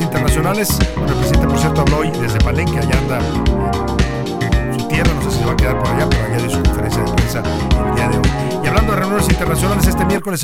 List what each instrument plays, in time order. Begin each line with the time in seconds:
Already playing: analog polysynth B3 D#4 F#4 G#4
0.01 closed hi-hat, high conga
0.16 slap bass B2, closed hi-hat, high conga
0.28 slap bass C#3, kick, closed hi-hat
0.43 closed hi-hat
0.54 closed hi-hat
0.69 slap bass C#2, closed hi-hat, high conga
0.81 kick, snare, clap
0.96 slap bass C#2, analog polysynth F4 C#5, high conga
1.07 slap bass B1, analog polysynth F#4 D#5, open hi-hat, muted conga, low conga
1.22 slap bass C#2, analog polysynth F4 C#5, closed hi-hat
1.33 slap bass D#2, analog polysynth A#3 C#4 F4 G#4, kick, closed hi-hat, muted conga, low conga
1.49 closed hi-hat
1.61 slap bass D#2, closed hi-hat, muted conga
1.75 closed hi-hat, high conga
1.87 slap bass D#3, kick, snare, clap
2.01 low conga
2.14 closed hi-hat, muted conga, high conga
2.28 slap bass G#2, closed hi-hat, high conga
2.40 slap bass F2, kick, closed hi-hat, muted conga
2.55 closed hi-hat
2.66 slap bass D#2, closed hi-hat
2.81 closed hi-hat, high conga
2.93 slap bass D#3, kick, snare, clap
3.08 closed hi-hat, high conga
3.19 slap bass D#2, open hi-hat, muted conga, low conga
3.35 slap bass A#1, closed hi-hat
3.46 slap bass C2, analog polysynth A#3 D4 F4 G4, kick, closed hi-hat, muted conga, low conga
3.73 slap bass C2, closed hi-hat
3.88 closed hi-hat, high conga
3.99 slap bass C3, kick, snare, clap, muted conga
4.13 closed hi-hat, low conga
4.26 closed hi-hat, muted conga, high conga
4.41 slap bass A#2, closed hi-hat, high conga
4.52 slap bass C3, kick, closed hi-hat, muted conga
4.79 closed hi-hat, muted conga
4.93 slap bass C2, closed hi-hat, high conga
5.05 kick, snare, clap
5.20 slap bass C2, closed hi-hat, high conga
5.32 slap bass G1, open hi-hat, low conga
5.47 slap bass A1, closed hi-hat
5.58 slap bass A#1, analog polysynth C4 D#4 F4 G#4, kick, closed hi-hat, low conga
5.85 slap bass A#1, closed hi-hat, muted conga
6.00 closed hi-hat, high conga
6.12 slap bass A#2, kick, snare, clap
6.26 low conga
6.38 closed hi-hat, high conga
6.53 slap bass F2, closed hi-hat, high conga
6.65 slap bass D#2, kick, closed hi-hat, muted conga
6.91 slap bass A#1, closed hi-hat, muted conga
7.06 closed hi-hat, high conga
7.18 slap bass A#2, kick, snare, clap
7.33 high conga
7.44 slap bass D#2, open hi-hat, muted conga, low conga
7.59 slap bass C2, closed hi-hat
7.71 slap bass C#2, analog polysynth B3 D#4 F#4 G#4, kick, closed hi-hat, muted conga, low conga
7.97 slap bass C#2, closed hi-hat
8.12 closed hi-hat, high conga
8.24 slap bass C#3, kick, snare, clap, muted conga
8.38 closed hi-hat, low conga
8.51 closed hi-hat, muted conga, high conga
8.66 slap bass B2, closed hi-hat, high conga
8.77 slap bass C#3, kick, closed hi-hat, muted conga
8.92 closed hi-hat
9.04 closed hi-hat
9.18 slap bass C#2, closed hi-hat, high conga
9.30 kick, snare, clap
9.45 slap bass C#2, closed hi-hat, high conga
9.56 slap bass B1, open hi-hat, muted conga, low conga
9.71 slap bass C#2, closed hi-hat
9.83 slap bass D#2, analog polysynth A#3 C#4 F4 G#4, kick, closed hi-hat, muted conga, low conga
10.10 slap bass D#2, closed hi-hat